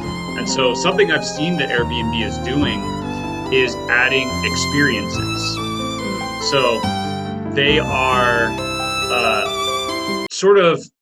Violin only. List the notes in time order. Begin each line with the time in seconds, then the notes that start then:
0.04 C6
0.48 A#5
0.91 G#5
1.35 G5
1.77 A#5
2.21 G5
2.62 B5
3.04 A5
3.46 B5
3.88 C6
5.15 E6
5.57 D6
5.98 C6
6.42 B5
6.83 G5
7.68 A5
8.58 E6
9.45 D6
9.89 C6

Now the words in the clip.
And Yeah. so something I've seen that Airbnb is doing is adding experiences. Mm, So they are uh, sort of